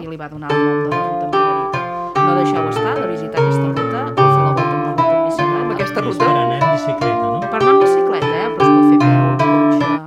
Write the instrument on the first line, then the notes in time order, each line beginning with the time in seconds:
lute
0.49 D3 D4 A4
0.91 F3 F4
1.33 E3 G4
1.73 F3 F4
2.15 D3 G4
2.56 A#2
2.76 A4
2.96 A2 C#4
3.36 C#3 A#4
3.76 A#2 A4
4.17 C#3 G4
4.57 D3 F4
4.98 E3 E4
5.38 D3 D4 F4
5.79 G3 D4
6.20 A#3 F4
6.61 D4 E4
7.01 A#3 F4
7.42 G3
7.61 G4
7.81 F3 D4
8.22 E3 A4
8.60 D3 G4
9.00 C3 F4
9.39 D3 E4
9.80 E3 D4